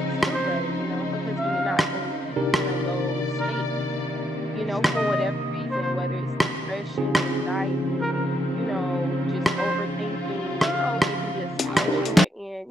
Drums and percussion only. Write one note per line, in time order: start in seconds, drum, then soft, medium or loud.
0.23 cross-stick soft
1.79 cross-stick soft
2.54 cross-stick soft
4.84 cross-stick soft
6.40 cross-stick soft
7.15 cross-stick medium
9.46 cross-stick medium
10.61 cross-stick soft
11.02 cross-stick medium
11.59 closed hi-hat medium
11.77 cross-stick soft
11.77 closed hi-hat soft
12.05 closed hi-hat soft
12.17 snare loud
12.17 closed hi-hat medium